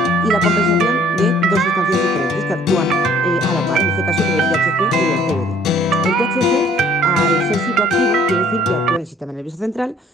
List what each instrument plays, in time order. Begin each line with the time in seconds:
Already playing: clean electric guitar D5
0.05 steel-string acoustic guitar F2
0.30 clean electric guitar E5
0.41 steel-string acoustic guitar F3 A3 C4 F4, clean electric guitar F5
0.66 steel-string acoustic guitar C4 F4
0.80 steel-string acoustic guitar E3, clean electric guitar D5
1.18 steel-string acoustic guitar F3
1.43 clean electric guitar E5
1.55 steel-string acoustic guitar G3, clean electric guitar D5
1.92 steel-string acoustic guitar G3 B3 F4
2.16 steel-string acoustic guitar B3 F4
2.30 steel-string acoustic guitar D3
2.67 steel-string acoustic guitar G3 B3 F4
2.91 steel-string acoustic guitar B3 F4, clean electric guitar D5
3.05 steel-string acoustic guitar C3, clean electric guitar C5
3.41 steel-string acoustic guitar E3 G3 C4 E4
3.67 steel-string acoustic guitar C4 E4
3.76 steel-string acoustic guitar G2, clean electric guitar G5
4.17 steel-string acoustic guitar E3 G3 C4 E4
4.39 steel-string acoustic guitar C4 E4, clean electric guitar G5
4.54 steel-string acoustic guitar C3, clean electric guitar E5
4.79 clean electric guitar D5
4.91 steel-string acoustic guitar E3 G3 C4 E4, clean electric guitar C5
5.16 steel-string acoustic guitar C4 E4
5.29 steel-string acoustic guitar G2
5.65 steel-string acoustic guitar E3 G3 C4 E4
5.92 clean electric guitar D5
6.04 steel-string acoustic guitar G3, clean electric guitar B4
6.41 steel-string acoustic guitar G3 B3 F4
6.65 steel-string acoustic guitar B3 F4
6.79 steel-string acoustic guitar D3, clean electric guitar G5
7.02 clean electric guitar F5
7.16 steel-string acoustic guitar G3 B3 F4, clean electric guitar F5
7.40 steel-string acoustic guitar B3 F4, clean electric guitar G5
7.53 steel-string acoustic guitar G3, clean electric guitar E5
7.77 clean electric guitar F5
7.91 steel-string acoustic guitar G3 B3 F4, clean electric guitar G5
8.14 clean electric guitar E5
8.28 steel-string acoustic guitar A2, clean electric guitar F5
8.66 steel-string acoustic guitar B2
8.88 clean electric guitar D5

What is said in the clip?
y la compensación de dos sustancias diferentes que actúan eh, a la par, en este caso del THC y del CBD. El THC al ser psicoactivo, quiere decir que actúa en el sistema nervioso central